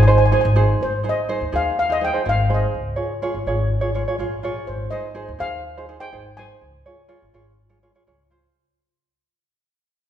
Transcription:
Already playing: G#1
0.03 G#5
0.08 D#4 G#4 C5 G#5
0.18 G#5
0.26 G#5
0.32 D#4 G#4 C5 G#5
0.41 G#1 G#5
0.56 D#4 G#4 C5
0.81 G#1 C5
1.03 D#4 G#4 C5
1.09 D#5
1.29 D#4 G#4 C5
1.41 D#2
1.52 D#2 D#4 G#4 C5 F5
1.79 F5
1.89 D#4 G#4 C5 D#5
2.01 D#4 G#4 C5 G5
2.14 D#4 G#4 C5
2.25 G#1 D#4 G#4 C5
2.29 F5
2.50 D#4 G#4 C5
2.54 D#5
2.74 C#2
2.96 F4 G#4 C#5
3.22 F4 G#4 C#5
3.34 G#1
3.47 G#1 F4 G#4 C#5
3.81 F4 G#4 C#5
3.94 F4 G#4 C#5
4.08 F4 G#4 C#5
4.18 A#1 F4 G#4 C#5
4.43 F4 G#4 C#5
4.67 G#1 C5
4.91 D#4 G#4 C5 D#5
5.14 D#4 G#4 C5
5.28 D#2
5.39 D#2 D#4 G#4 C5 F5
5.77 D#4 G#4 C5
5.89 D#4 G#4 C5
6.00 D#4 G#4 C5 G5
6.12 G#1 D#4 G#4 C5
6.37 D#4 G#4 C5 G#5
6.61 C#2
6.86 F4 G#4 C#5
7.08 F4 G#4 C#5
7.22 G#1
7.33 G#1 F4 G#4 C#5
7.69 F4 G#4 C#5
7.83 F4 G#4 C#5
7.95 F4 G#4 C#5
8.07 C#2 F4 G#4 C#5
8.30 F4 G#4 C5

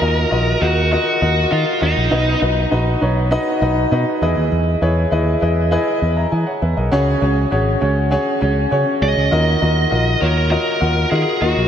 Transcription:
Already playing: D#3 F#4 A#4 D#5
0.00 D#2 F4 F#4 A#4 D#5
0.31 A#1 F4 F#4 A#4 D#5
0.61 D#2 F4 F#4 A#4 D#5
0.91 F4 F#4 A#4 D#5
1.21 D#2 F4 F#4 A#4 D#5
1.51 D#3 F4 F#4 A#4 D#5
1.81 D#2 D#4 F4 F#4 A#4 D#5
1.97 A#1
2.11 B1 B3 D#4 F#4 B4 D#5
2.41 B1 D#4 F#4 B4 D#5
2.71 A#1 D#4 F#4 B4 D#5
3.01 B1 D#4 F#4 B4 C#5
3.31 D#4 F#4 B4 D#5
3.61 B1 D#4 F#4 B4 D#5
3.91 B2 D#4 F#4 B4 D#5
4.21 E2 E3 E4 G#4 B4 D#5
4.37 D#2
4.52 E2
4.81 E2 E4 G#4 B4 C#5
5.11 D#2 E4 G#4 B4 D#5
5.41 E2 E4 G#4 B4 D#5
5.71 E4 G#4 B4 D#5
6.02 E2
6.17 E5 A#5
6.32 E3 D#5 G#5
6.47 C#5 F#5
6.62 E2 B4 E5
6.77 B1 A#4 D#5
6.92 C#2 C#3 C#4 F#4 G#4 C#5
7.21 C#2 C#4 F#4 G#4 C#5
7.51 G#1 C#4 F#4 G#4 C#5
7.81 C#2 C#4 F#4 G#4 C#5
8.11 C#4 F#4 G#4 C#5
8.41 C#2 C#4 F#4 G#4 C#5
8.71 C#3 C#4 F#4 G#4 C#5
9.01 C#2 C#4 F#4 G#4 C#5 D#5
9.17 C#2
9.31 D#2 D#3 F4 F#4 A#4 D#5
9.61 D#2 F4 F#4 A#4 D#5
9.91 A#1 F4 F#4 A#4 D#5
10.21 D#2 F4 F#4 A#4 C#5
10.50 F4 F#4 A#4 D#5
10.80 D#2 F4 F#4 A#4 F#5
11.11 D#3 F4 F#4 G#4 A#4 D#5
11.41 D#2 F4 F#4 A#4 D#5
11.57 A#1

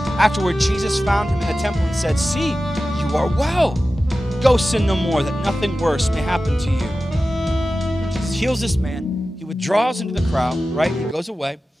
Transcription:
Already playing: G3 A3 C4 D4
0.05 C2, snare, closed hi-hat
0.40 G4, closed hi-hat
0.61 kick
0.74 C2, closed hi-hat
1.07 F4, kick, closed hi-hat
1.28 kick
1.40 D2 F4, snare, closed hi-hat
1.62 closed hi-hat
1.74 B1 E4, kick, snare, open hi-hat
2.06 G1 F3 A3 D4, kick, closed hi-hat
2.10 B3 D4
2.42 closed hi-hat
2.75 D2, snare, closed hi-hat
3.09 closed hi-hat
3.30 kick
3.43 B1, closed hi-hat
3.76 kick, closed hi-hat
3.98 kick
4.06 C4
4.10 B1 B3, snare, closed hi-hat
4.31 closed hi-hat
4.42 F3 A3 B3 D4, kick, open hi-hat
4.74 G3 A3 D#4, kick
4.78 C2 D4 E4, closed hi-hat
5.12 D4, closed hi-hat
5.45 G1 C4, snare, closed hi-hat
5.79 B3, closed hi-hat
6.00 A3, kick
6.13 G1 A3, closed hi-hat
6.45 B3, kick, closed hi-hat
6.67 C4, kick
6.80 F1 D4, snare, closed hi-hat
7.01 closed hi-hat
7.11 D#4, kick, snare, open hi-hat
7.15 E4
7.45 F#1 F#3 A3, kick, closed hi-hat
7.49 C4 E4
7.81 closed hi-hat
8.02 snare
8.14 C2, snare, closed hi-hat
8.48 closed hi-hat
8.69 kick
8.79 F#3 A3
8.84 B3 C4
8.92 D#4
9.70 D#4 B4
9.83 A4
10.04 A3 F#4
10.17 E2, kick, closed hi-hat, crash
10.51 E4, closed hi-hat
10.72 F#4
10.84 B2 G4, snare, closed hi-hat
11.05 A4

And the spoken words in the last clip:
Afterward, Jesus found him in the temple and said, See, you are well. Go sin no more, that nothing worse may happen to you. So Jesus heals this man. He withdraws into the crowd, right? He goes away.